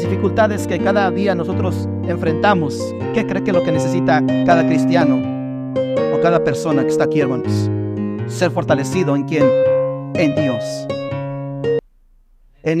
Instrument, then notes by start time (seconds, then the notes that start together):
nylon-string guitar
Already playing: A#3 A#4
0.04 G2 D4 F4
0.58 D4
0.79 A#3 F4
1.52 G2 D4
2.03 F4
2.27 A#3 F4
2.80 C5
3.00 C3 C4 F4 A#4
3.54 C5
3.74 C3
4.28 D#5
4.51 C3 D#5
5.01 D5
5.23 C3
5.76 C5
5.97 D#3 A#3 A#4 C#5
6.71 D#3 A#4
7.21 F#4
7.44 G#2 G#3
7.97 G#3
8.18 A#2
8.69 C3
8.92 C#3
9.41 C5
9.65 C#3
10.15 D#5
10.37 C#3 D#5
10.90 C#5
11.11 C#3
11.64 A#4